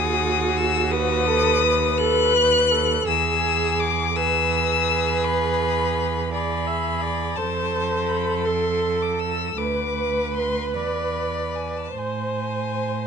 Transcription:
0.00 3.03 D#2 medium
0.00 0.93 F#4 medium
0.00 0.94 G#4 medium
0.00 0.58 D#6 medium
0.57 0.93 E6 loud
0.91 1.29 F#4 medium
0.91 1.98 B4 medium
0.91 1.99 D#6 loud
1.27 1.64 A4 medium
1.63 3.07 B4 medium
1.98 2.35 A4 medium
1.98 3.07 F#6 loud
2.34 2.72 B4 medium
2.71 3.09 A4 medium
3.07 7.37 E2 medium
3.07 4.13 G#4 medium
3.07 4.17 G#4 medium
3.07 3.81 E6 medium
3.80 4.17 D6 medium
4.15 6.29 G#4 medium
4.15 6.33 B4 medium
4.15 5.26 E6 medium
5.25 6.32 B5 medium
6.33 7.39 G#4 soft
6.33 6.68 D5 medium
6.33 7.37 B5 medium
6.67 7.03 E5 medium
7.01 7.38 D5 medium
7.36 9.56 F2 medium
7.36 9.59 A4 medium
7.36 8.47 C5 medium
7.36 8.10 A5 medium
8.09 8.47 B5 medium
8.45 9.59 A4 soft
8.45 9.03 C6 medium
9.02 9.21 D6 medium
9.19 9.59 E6 medium
9.57 10.75 D2 soft
9.57 11.97 B4 medium
9.57 10.76 B4 soft
9.57 10.36 D6 medium
10.34 10.74 C6 medium
10.73 11.97 E2 soft
10.73 11.97 D5 soft
10.73 11.57 B5 medium
11.56 11.79 G#5 soft
11.77 12.00 A5 soft
11.97 13.07 A2 soft
11.97 13.07 C5 soft
11.97 13.07 G#5 medium

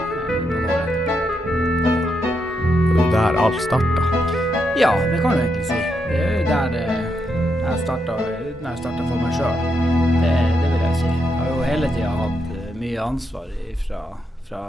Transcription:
0.00 0.13 G#4 medium
0.11 0.28 A4 medium
0.29 0.60 E1 soft
0.29 0.62 E2 medium
0.29 0.37 B4 medium
0.48 0.66 A4 medium
0.67 0.77 C#4 soft
0.67 0.86 C#5 medium
0.67 0.77 E5 soft
0.67 0.76 A5 soft
0.87 1.09 B4 medium
1.07 1.15 C#4 soft
1.07 1.27 A4 medium
1.07 1.16 E5 soft
1.07 1.16 A5 soft
1.28 1.36 G#4 medium
1.45 1.75 E1 soft
1.45 1.76 E2 medium
1.45 2.06 A4 medium
1.84 1.92 B3 soft
1.84 1.92 D#5 soft
1.84 1.92 A5 soft
2.05 2.23 G#4 medium
2.22 2.31 B3 soft
2.22 3.59 F#4 medium
2.22 2.31 D#5 soft
2.22 2.30 A5 soft
2.60 2.89 E1 soft
2.60 2.91 E2 medium
2.97 3.05 B3 soft
2.97 3.06 D#5 soft
2.97 3.06 A5 soft
3.36 3.46 B3 soft
3.36 3.44 D#5 soft
3.36 3.45 A5 medium
3.58 3.75 A4 medium
3.74 4.05 E1 medium
3.74 4.06 E2 medium
3.74 4.35 G#4 medium
4.12 4.21 B3 soft
4.12 4.21 E5 soft
4.12 4.20 G#5 soft
4.34 4.56 B4 medium
4.53 4.62 B3 soft
4.53 4.93 C#5 medium
4.53 4.62 E5 soft
4.53 4.61 G#5 medium
4.91 5.21 E1 soft
4.91 5.23 E2 medium
4.91 5.30 B4 medium
5.29 5.37 B3 soft
5.29 5.69 B4 medium
5.29 5.38 E5 soft
5.29 5.38 G#5 soft
5.69 5.77 B3 soft
5.69 5.92 D5 medium
5.69 5.77 E5 soft
5.69 5.77 G#5 soft
5.91 6.10 C#5 medium
6.08 6.38 E1 soft
6.08 6.40 E2 medium
6.08 6.48 C5 medium
6.45 6.55 A3 soft
6.45 6.88 B4 medium
6.45 6.53 E5 soft
6.45 6.54 A5 soft
6.87 6.95 A3 soft
6.87 7.27 A4 medium
6.87 6.97 E5 soft
6.87 6.96 A5 soft
7.28 7.62 E1 soft
7.28 7.64 E2 soft
7.28 7.74 C5 medium
7.71 7.79 A3 soft
7.71 8.21 B4 soft
7.71 7.79 E5 soft
7.71 7.80 A5 soft
8.18 8.27 A3 soft
8.18 8.43 A4 soft
8.18 8.27 E5 soft
8.18 8.26 A5 soft
8.65 12.22 E1 soft
8.65 12.22 E2 soft
8.65 12.22 B3 soft
8.65 12.22 E4 soft
8.65 12.22 E5 soft
8.65 12.22 G#5 soft

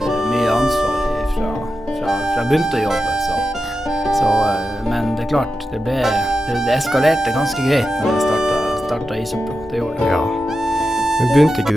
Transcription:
0.00 1.35 A3 medium
0.00 0.87 D4 medium
0.05 0.52 D3 medium
0.05 2.05 F#4 medium
0.05 1.53 D5 loud
0.56 1.02 D3 medium
0.88 1.87 D4 medium
1.05 1.51 D3 medium
1.36 2.05 A3 medium
1.55 2.02 D3 medium
1.87 2.85 D4 medium
2.04 2.51 G2 medium
2.04 4.05 G4 medium
2.04 2.55 G5 medium
2.54 3.01 G2 medium
2.54 2.88 G5 medium
2.86 3.85 D4 medium
2.86 2.98 C5 medium
2.86 2.98 E5 medium
2.86 3.53 G5 loud
3.05 3.51 G2 medium
3.37 5.35 B3 medium
3.54 4.01 G2 medium
3.54 3.89 F5 medium
3.86 4.85 D4 medium
3.86 4.04 G5 medium
4.04 4.51 G2 medium
4.04 6.01 G4 medium
4.04 5.01 G5 medium
4.54 5.00 G2 medium
4.86 5.85 D4 medium
5.03 5.49 G2 medium
5.35 6.01 B3 medium
5.54 5.99 G2 medium
5.86 6.84 D4 medium
6.03 6.49 G2 medium
6.03 7.99 G4 medium
6.03 6.10 C5 medium
6.03 6.10 E5 medium
6.03 6.51 G5 loud
6.52 6.98 G2 medium
6.52 6.85 G5 medium
6.84 7.82 D4 medium
6.84 7.50 G5 loud
7.02 7.48 G2 medium
7.34 7.99 B3 medium
7.52 7.97 G2 medium
7.52 7.88 F5 medium
7.83 7.99 D4 medium
7.83 8.02 G5 medium
8.02 8.47 D3 medium
8.02 9.97 F#3 medium
8.02 9.31 A3 medium
8.02 8.81 D4 medium
8.02 10.00 F#4 medium
8.02 8.98 D5 loud
8.50 8.96 D3 medium
8.83 9.80 D4 medium
9.01 9.46 D3 medium
9.32 9.99 A3 medium
9.50 9.95 D3 medium
9.81 9.97 D4 medium
9.98 10.44 A2 medium
9.98 11.70 E3 medium
9.98 11.28 C#4 medium
9.98 10.79 E4 medium
9.98 11.70 A4 medium
10.48 10.93 A2 medium
10.48 11.50 A5 loud
10.80 11.70 E4 medium
10.98 11.43 A2 medium
11.30 11.70 C#4 medium
11.47 11.70 A2 medium
11.47 11.63 F#5 medium
11.65 11.70 B4 medium
11.65 11.70 C#5 medium
11.65 11.70 E5 medium

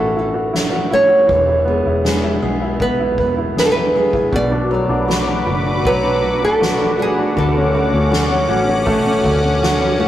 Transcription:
0.00 1.25 A1 medium
0.00 1.30 A2 medium
0.00 0.91 A3 medium
0.00 1.25 A3 medium
0.00 0.92 C#4 soft
0.00 0.17 E4 medium
0.00 0.34 F#4 medium
0.00 0.93 F#4 medium
0.00 0.93 A4 loud
0.17 0.52 E4 medium
0.17 ride medium
0.34 0.70 F#4 medium
0.53 0.89 E4 medium
0.53 snare loud
0.53 ride medium
0.72 1.07 F#4 medium
0.90 1.37 A3 medium
0.90 1.38 C#4 medium
0.90 1.27 E4 medium
0.90 1.38 F#4 medium
0.90 2.81 C#5 loud
0.90 ride medium
1.08 1.28 F#4 medium
1.08 ride medium
1.27 1.82 E1 loud
1.27 4.33 E2 medium
1.27 4.28 E3 medium
1.27 kick loud
1.27 ride medium
1.47 1.84 E4 medium
1.47 ride soft
1.65 2.03 G#3 medium
1.65 2.79 B3 medium
1.65 ride soft
1.86 2.39 E1 medium
1.86 2.22 E4 medium
2.04 3.94 G#3 medium
2.04 2.42 B3 medium
2.04 3.95 E4 medium
2.04 2.41 G#4 medium
2.04 snare loud
2.04 ride medium
2.23 2.60 E4 medium
2.42 3.18 B1 medium
2.42 3.95 B3 medium
2.42 3.55 G#4 medium
2.42 ride medium
2.62 2.98 E4 medium
2.79 3.17 B3 medium
2.79 3.58 B4 medium
2.79 kick loud
2.79 ride medium
3.00 3.36 E4 medium
3.18 4.29 E2 medium
3.18 4.30 B3 medium
3.18 kick loud
3.18 ride medium
3.37 3.74 E4 medium
3.56 3.93 G#4 medium
3.56 3.65 B4 medium
3.56 snare loud
3.56 ride medium
3.65 3.71 A4 medium
3.72 4.12 E4 medium
3.72 4.30 B4 medium
3.94 4.41 G#3 medium
3.94 4.74 B3 medium
3.94 4.41 E4 medium
3.94 4.32 G#4 medium
3.94 ride medium
4.13 4.32 E4 medium
4.13 kick loud
4.13 ride soft
4.32 4.86 B1 medium
4.32 7.32 B2 medium
4.32 7.37 B2 medium
4.32 10.07 F#4 medium
4.32 7.34 B4 medium
4.32 5.83 D5 loud
4.32 10.07 F#5 medium
4.32 7.34 D6 loud
4.32 kick loud
4.32 ride medium
4.52 4.88 D4 medium
4.52 ride soft
4.70 5.84 F#3 medium
4.70 5.08 A3 medium
4.70 ride soft
4.89 5.43 B1 loud
4.89 5.26 D4 medium
5.08 6.99 A3 medium
5.08 5.46 D4 medium
5.08 5.45 F#4 medium
5.08 7.00 F#4 medium
5.08 snare loud
5.08 ride medium
5.27 5.64 D4 medium
5.46 5.82 F#1 loud
5.46 6.99 D4 medium
5.46 6.59 F#4 medium
5.46 ride medium
5.66 6.02 D4 medium
5.85 7.33 B1 loud
5.85 6.22 F#3 medium
5.85 6.44 B4 loud
5.85 kick loud
5.85 ride medium
6.04 6.40 D4 medium
6.23 7.33 F#3 medium
6.23 ride medium
6.42 6.77 D4 medium
6.42 7.02 A4 loud
6.60 6.97 F#4 medium
6.60 snare loud
6.60 ride medium
6.79 7.16 D4 medium
6.98 7.74 A3 medium
6.98 8.12 D4 medium
6.98 7.35 F#4 medium
6.98 8.12 F#4 medium
6.98 ride medium
7.02 7.36 G#4 medium
7.18 7.36 D4 medium
7.18 ride soft
7.36 7.89 D2 loud
7.36 10.07 D3 medium
7.36 10.07 C#4 medium
7.36 8.83 A4 medium
7.36 10.07 D6 medium
7.36 kick loud
7.36 ride medium
7.56 7.91 C#4 medium
7.56 ride soft
7.74 8.84 A3 medium
7.74 8.11 A3 medium
7.74 ride medium
7.93 8.45 D2 medium
7.93 8.28 C#4 medium
8.11 9.98 A3 medium
8.11 8.49 C#4 medium
8.11 8.47 F#4 medium
8.11 9.99 F#4 medium
8.11 snare loud
8.11 ride medium
8.30 8.66 C#4 medium
8.49 9.20 A1 loud
8.49 9.99 C#4 medium
8.49 9.61 F#4 medium
8.49 ride medium
8.67 9.04 C#4 medium
8.86 9.23 A3 medium
8.86 kick loud
9.06 9.42 C#4 medium
9.24 10.07 D2 loud
9.24 10.07 A3 medium
9.24 kick loud
9.24 ride medium
9.44 9.79 C#4 medium
9.62 9.98 F#4 medium
9.62 snare loud
9.62 ride medium
9.81 10.07 C#4 medium
9.98 10.07 A3 medium
9.98 10.07 C#4 medium
9.98 10.07 F#4 medium
9.98 ride medium

